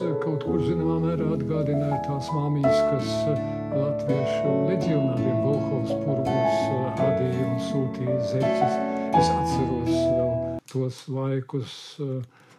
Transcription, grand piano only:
0.00 0.41 B2 medium
0.00 0.48 A3 soft
0.00 0.47 B3 soft
0.00 0.48 D#4 soft
0.00 0.02 G#4 medium
0.00 0.47 G#4 soft
0.00 0.11 A4 medium
0.00 0.48 B4 medium
0.00 0.48 C#5 medium
0.11 0.47 A4 medium
0.45 2.60 E2 soft
0.45 1.16 B3 soft
0.45 2.24 G#4 medium
1.17 1.88 G#3 soft
1.17 1.89 B3 soft
1.17 1.89 E4 soft
1.54 1.71 D5 medium
1.73 1.90 E5 medium
1.91 2.25 G#5 medium
2.28 2.62 B5 medium
2.64 4.78 D2 soft
2.64 3.70 A4 medium
2.64 3.69 E5 loud
3.01 4.42 A2 soft
3.37 4.77 D3 soft
3.71 4.09 D5 medium
4.07 4.79 A3 soft
4.07 4.45 B4 medium
4.45 4.80 F#3 soft
4.45 6.59 C#4 soft
4.45 6.57 A4 medium
4.82 6.25 C#2 medium
5.18 6.58 A2 soft
5.52 6.93 C#3 soft
5.90 6.06 C#5 medium
6.08 6.24 E5 medium
6.26 6.96 C#2 soft
6.26 6.43 F#5 soft
6.44 6.94 G#5 medium
6.62 6.97 A2 medium
6.98 9.10 F#2 soft
6.98 8.03 A4 medium
6.98 8.10 E5 medium
7.35 8.74 C#3 soft
7.70 9.10 A3 soft
8.07 8.43 D5 medium
8.42 9.12 F#4 soft
8.42 8.61 E5 medium
8.61 9.16 F#5 medium
8.78 9.13 C#4 medium
9.14 10.59 E2 medium
9.14 10.56 B4 medium
9.14 10.55 G#5 medium
9.51 10.59 B2 soft
9.86 10.59 E3 soft

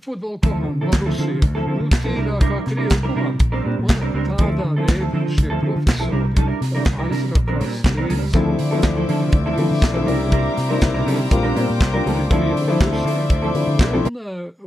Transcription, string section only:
8.34 14.10 C5 medium
8.34 10.07 D5 medium
8.34 11.29 E5 medium
8.34 14.01 D6 medium
10.06 12.28 A#5 medium
11.30 12.29 G5 medium
12.31 14.03 D5 medium
12.31 14.10 E5 medium
14.05 14.10 A#5 medium
14.05 14.10 D6 medium

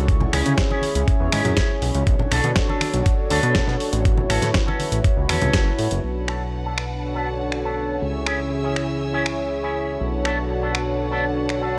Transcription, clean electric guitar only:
0.20 muted clean electric guitar stroke medium
0.32 0.52 C#4 loud
0.32 0.52 E4 loud
0.32 0.52 G#4 loud
0.70 1.01 C#4 medium
0.70 1.01 E4 medium
0.70 1.02 G#4 medium
1.32 1.76 C#4 loud
1.32 1.76 E4 loud
1.32 1.76 G#4 loud
2.19 muted clean electric guitar stroke medium
2.31 2.50 B3 loud
2.31 2.50 D4 loud
2.31 2.51 A4 loud
2.68 2.99 B3 medium
2.68 3.00 D4 medium
2.68 3.00 A4 medium
3.30 3.74 B3 loud
3.30 3.74 D4 loud
3.30 3.74 A4 loud
4.17 muted clean electric guitar stroke medium
4.29 4.48 C#4 loud
4.29 4.48 F#4 loud
4.29 4.49 A4 loud
4.66 4.98 C#4 medium
4.66 4.98 F#4 medium
4.66 4.98 A4 medium
5.28 5.72 C#4 loud
5.28 5.72 F#4 loud
5.28 5.73 A4 loud
6.27 6.40 B3 loud
6.27 6.41 D4 medium
6.27 6.41 A4 loud
6.52 muted clean electric guitar stroke soft
6.65 6.84 B3 medium
6.65 6.84 D4 medium
6.65 6.85 A4 medium
7.02 muted clean electric guitar stroke soft
7.14 7.27 B3 loud
7.14 7.28 D4 medium
7.14 7.28 A4 loud
7.39 muted clean electric guitar stroke soft
7.64 7.95 B3 medium
7.64 7.96 D4 medium
7.64 7.96 A4 medium
8.26 8.39 C#4 loud
8.26 8.39 E4 medium
8.26 8.40 G#4 loud
8.51 muted clean electric guitar stroke soft
8.63 8.82 C#4 medium
8.63 8.83 E4 medium
8.63 8.83 G#4 medium
9.00 muted clean electric guitar stroke soft
9.13 9.26 C#4 loud
9.13 9.26 E4 medium
9.13 9.26 G#4 loud
9.38 muted clean electric guitar stroke soft
9.62 9.94 C#4 medium
9.62 9.94 E4 medium
9.62 9.95 G#4 medium
10.24 10.37 B3 loud
10.24 10.38 D4 medium
10.24 10.38 A4 loud
10.49 muted clean electric guitar stroke soft
10.62 10.81 B3 medium
10.62 10.81 D4 medium
10.62 10.81 A4 medium
10.99 muted clean electric guitar stroke soft
11.11 11.24 B3 loud
11.11 11.24 D4 medium
11.11 11.25 A4 loud
11.36 muted clean electric guitar stroke soft
11.60 11.78 B3 medium
11.60 11.78 D4 medium
11.60 11.78 A4 medium

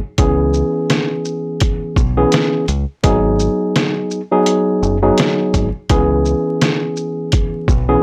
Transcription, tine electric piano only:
0.19 1.99 E3 medium
0.19 2.00 B3 medium
0.19 2.00 C#4 medium
0.19 2.00 G#4 loud
2.17 2.64 E3 medium
2.17 2.64 B3 medium
2.17 2.65 C#4 medium
2.17 2.65 G#4 loud
3.03 4.20 F#3 medium
3.03 4.20 B3 medium
3.03 4.20 D#4 medium
3.03 4.20 G#4 loud
4.32 4.96 F#3 medium
4.32 4.97 B3 medium
4.32 4.97 D#4 medium
4.32 4.97 G#4 loud
5.02 5.67 F#3 loud
5.02 5.68 B3 medium
5.02 5.68 D#4 medium
5.02 5.68 G#4 medium
5.90 7.71 E3 medium
5.90 7.71 B3 medium
5.90 7.71 C#4 medium
5.90 7.71 G#4 loud
7.88 8.03 E3 medium
7.88 8.03 B3 medium
7.88 8.03 C#4 medium
7.88 8.03 G#4 loud

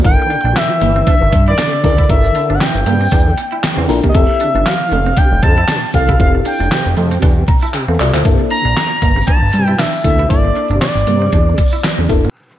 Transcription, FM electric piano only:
0.04 0.48 D4 medium
0.04 0.48 E4 medium
0.04 0.49 A4 medium
0.04 0.49 A#4 medium
1.83 1.96 D4 medium
1.83 1.96 E4 medium
1.83 1.96 A4 medium
1.83 1.96 A#4 medium
2.09 2.53 D4 medium
2.09 2.53 E4 medium
2.09 2.53 A4 medium
2.09 2.53 A#4 medium
3.88 4.01 D4 loud
3.88 4.01 E4 medium
3.88 4.01 A4 medium
3.88 4.01 A#4 loud
4.14 4.58 C4 medium
4.14 4.58 E4 medium
4.14 4.58 G4 medium
4.14 4.59 A4 loud
5.94 6.06 C4 medium
5.94 6.06 E4 medium
5.94 6.06 G4 medium
5.94 6.07 A4 medium
6.20 6.64 C4 medium
6.20 6.64 E4 medium
6.20 6.64 G4 medium
6.20 6.64 A4 medium
7.48 7.61 A#5 medium
7.63 7.73 A5 medium
7.74 7.88 G5 medium
7.88 7.99 A4 medium
7.88 7.99 F5 medium
8.00 8.14 F4 medium
8.00 8.13 D5 medium
8.00 8.23 E5 medium
8.14 8.24 E4 medium
8.14 8.38 C5 medium
8.25 8.69 A#3 medium
8.25 8.69 D4 medium
8.25 8.69 E4 medium
8.25 8.69 A4 loud
10.04 10.16 A#3 medium
10.04 10.16 D4 medium
10.04 10.16 E4 medium
10.04 10.17 A4 medium
10.30 10.74 A#3 medium
10.30 10.74 D4 medium
10.30 10.74 E4 medium
10.30 10.74 A4 medium
12.09 12.21 A#3 medium
12.09 12.21 D4 medium
12.09 12.21 E4 medium
12.09 12.22 A4 loud

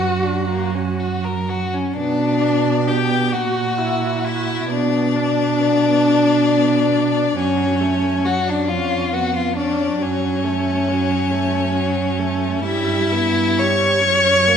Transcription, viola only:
0.00 1.20 F#4 medium
1.97 2.42 B3 medium
2.41 2.89 D4 soft
2.88 3.32 B3 soft
3.33 3.79 F#4 soft
3.78 4.26 E4 soft
4.25 4.68 F#4 soft
4.69 5.17 B3 soft
5.16 5.61 D4 soft
5.60 6.06 B3 soft
6.05 6.47 D4 soft
6.48 6.95 B3 soft
6.93 7.36 D4 soft
7.37 7.82 F#3 medium
7.80 8.26 A3 soft
8.24 8.68 F#3 soft
8.68 9.14 C#4 soft
9.13 9.58 B3 soft
9.56 10.00 C#4 soft
10.01 10.45 F#3 soft
10.44 10.89 A3 soft
10.88 11.33 F#3 soft
11.31 11.73 A3 medium
11.74 12.20 F#3 soft
12.19 12.64 A3 soft
12.65 13.13 G3 medium
13.12 13.61 B3 soft
13.60 14.03 G3 soft
14.03 14.48 C#4 medium
14.47 14.56 A#3 soft

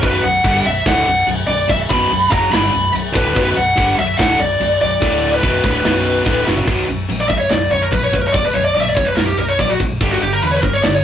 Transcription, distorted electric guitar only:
0.01 0.22 B1 medium
0.01 0.22 F#2 loud
0.01 0.23 B2 loud
0.23 0.40 B1 medium
0.23 0.40 F#2 medium
0.45 0.65 G2 medium
0.45 0.65 D3 medium
0.45 0.65 G3 loud
0.66 0.82 B1 medium
0.66 0.82 F#2 medium
0.86 1.06 D2 medium
0.86 1.07 A2 loud
0.86 1.07 D3 loud
1.07 1.23 B1 medium
1.07 1.24 F#2 medium
1.27 1.44 B1 medium
1.27 1.44 F#2 medium
1.48 1.65 B1 medium
1.48 1.65 F#2 medium
1.68 1.85 B1 medium
1.68 1.85 F#2 medium
1.89 2.09 B1 medium
1.89 2.10 F#2 medium
1.89 2.10 B2 loud
2.10 2.27 B1 medium
2.10 2.27 F#2 medium
2.30 2.50 F#2 loud
2.30 2.51 C#3 loud
2.30 2.51 F#3 loud
2.51 2.72 G2 loud
2.51 2.72 D3 loud
2.51 2.72 G3 loud
2.73 2.90 B1 medium
2.73 2.90 F#2 medium
2.93 3.10 B1 medium
2.93 3.10 F#2 medium
3.12 3.34 D2 medium
3.12 3.34 A2 loud
3.12 3.34 D3 loud
3.34 3.55 B1 loud
3.34 3.55 F#2 loud
3.34 3.56 B2 loud
3.56 3.73 B1 medium
3.56 3.73 F#2 medium
3.76 3.97 G2 medium
3.76 3.97 D3 medium
3.76 3.97 G3 medium
3.98 4.15 B1 medium
3.98 4.15 F#2 medium
4.18 4.38 D2 loud
4.18 4.38 A2 loud
4.18 4.39 D3 loud
4.38 4.55 B1 medium
4.38 4.56 F#2 medium
4.60 4.77 B1 medium
4.60 4.77 F#2 medium
4.81 4.98 B1 medium
4.81 4.98 F#2 medium
5.00 5.42 D2 loud
5.00 5.42 A2 loud
5.00 5.43 D3 loud
5.43 5.63 B1 medium
5.43 5.64 F#2 loud
5.43 5.64 B2 loud
5.63 5.84 D2 medium
5.63 5.84 A2 medium
5.63 5.85 D3 loud
5.84 6.26 B1 loud
5.84 6.26 F#2 loud
5.84 6.26 B2 loud
6.26 6.46 D2 medium
6.26 6.46 A2 medium
6.26 6.47 D3 loud
6.46 6.66 F#2 medium
6.46 6.67 C#3 medium
6.46 6.68 F#3 loud
6.67 6.86 B1 medium
6.67 6.87 F#2 medium
6.67 6.88 B2 medium
6.88 7.07 B1 medium
6.88 7.08 F#2 medium
7.09 7.27 B1 medium
7.09 7.28 F#2 medium
7.28 7.48 B1 medium
7.28 7.49 F#2 medium
7.50 7.70 B1 medium
7.50 7.70 F#2 medium
7.71 7.90 B1 medium
7.71 7.91 F#2 medium
7.92 8.11 B1 medium
7.92 8.12 F#2 medium
8.13 8.32 B1 medium
8.13 8.32 F#2 medium
8.34 8.52 B1 medium
8.34 8.53 F#2 medium
8.54 8.73 B1 medium
8.54 8.74 F#2 medium
8.76 8.95 B1 medium
8.76 8.95 F#2 medium
8.97 9.16 B1 medium
8.97 9.16 F#2 medium
9.19 9.37 B1 medium
9.19 9.37 F#2 medium
9.39 9.58 B1 medium
9.39 9.58 F#2 medium
9.60 9.79 B1 medium
9.60 9.79 F#2 medium
9.81 9.99 B1 medium
9.81 9.99 F#2 medium
10.02 10.21 G2 medium
10.02 10.21 D3 loud
10.02 10.22 G3 loud
10.22 10.41 G2 medium
10.22 10.41 D3 medium
10.43 10.62 G2 medium
10.43 10.62 D3 medium
10.64 10.83 G2 medium
10.64 10.83 D3 medium
10.85 11.03 G2 medium
10.85 11.03 D3 medium

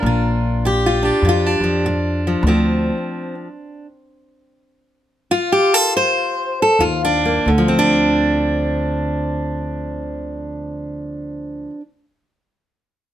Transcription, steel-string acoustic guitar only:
0.00 1.02 D4 soft
0.00 0.65 A#4 loud
0.06 0.61 A#2 medium
0.06 0.86 F4 soft
0.65 1.20 A#2 medium
0.65 1.03 G4 medium
0.86 1.25 F4 medium
1.03 1.46 D4 soft
1.03 1.84 G4 medium
1.25 1.80 A#2 medium
1.25 1.46 F4 medium
1.46 3.86 D4 medium
1.64 2.27 F3 medium
1.86 2.41 A#2 medium
2.27 2.47 F3 soft
2.47 2.97 D3 medium
2.47 3.47 F3 medium
2.47 3.34 C4 medium
5.31 6.16 F4 medium
5.52 5.74 G4 medium
5.74 5.94 A4 medium
5.97 6.60 C5 medium
6.62 6.82 A4 medium
6.80 7.43 D#3 medium
6.80 7.03 F4 medium
7.05 7.49 D4 loud
7.25 7.49 A#3 medium
7.48 11.70 D3 medium
7.58 11.75 F3 medium
7.68 11.80 C4 medium
7.79 11.81 D4 loud

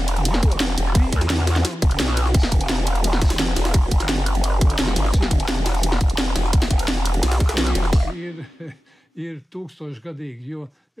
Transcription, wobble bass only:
0.00 0.41 E1 loud
0.43 0.76 E1 loud
0.78 1.11 E1 loud
1.13 1.63 E2 loud
1.82 1.98 E1 loud
2.00 2.33 B1 medium
2.35 3.20 E1 medium
3.22 3.55 E1 loud
3.57 3.90 E1 loud
3.92 4.77 F#1 loud
4.79 4.95 E1 loud
4.96 5.12 G1 loud
5.14 5.99 E1 loud
6.01 6.34 E1 loud
6.36 6.69 E1 loud
6.71 7.22 E1 loud
7.23 7.74 B1 loud
7.75 7.91 E1 loud
7.93 8.09 E1 loud

